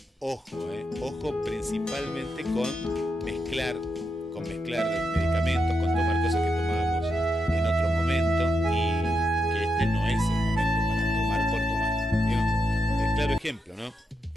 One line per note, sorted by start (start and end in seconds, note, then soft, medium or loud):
0.52 2.83 E2 soft
0.52 1.30 G#4 soft
0.91 1.67 B3 soft
1.30 2.84 G#4 soft
1.68 1.87 A3 soft
1.87 2.44 B3 soft
2.06 4.38 E3 soft
2.45 2.64 A3 soft
2.64 2.84 B3 soft
2.84 5.15 E2 medium
2.84 3.61 G#4 soft
3.23 3.99 B3 soft
3.62 5.12 G#4 soft
4.01 4.77 B3 soft
4.39 5.53 E3 soft
4.77 5.12 B3 soft
4.77 5.57 E5 medium
5.16 7.44 E2 medium
5.16 7.47 E2 medium
5.54 7.87 E3 soft
5.54 5.84 F#5 medium
5.86 5.93 F#5 soft
5.94 6.70 B3 soft
5.94 6.30 G#5 medium
6.32 7.09 G#4 soft
6.32 6.98 F#5 medium
6.71 7.44 B3 soft
7.03 7.09 D#5 soft
7.10 7.44 G#4 soft
7.10 7.47 E5 medium
7.48 9.76 E2 medium
7.48 9.80 E2 medium
7.48 8.68 E5 medium
7.87 10.19 E3 soft
8.26 9.03 B3 soft
8.65 9.41 G#4 soft
8.65 9.00 G#5 medium
9.03 9.76 B3 soft
9.03 9.83 G#5 medium
9.43 9.76 G#4 soft
9.79 12.08 A1 medium
9.79 12.12 A2 medium
9.79 10.10 A5 medium
10.12 10.19 A5 medium
10.19 12.50 E3 soft
10.19 10.55 B5 medium
10.57 11.35 C#4 soft
10.57 12.10 A5 medium
10.97 11.73 E4 soft
11.36 12.89 C#4 soft
11.74 12.08 E4 soft
12.12 13.38 A1 medium
12.12 13.38 A2 medium
12.12 13.25 A5 medium
12.51 13.38 E3 medium
12.89 13.38 C#4 soft
13.27 13.38 E4 soft
13.27 13.38 A5 medium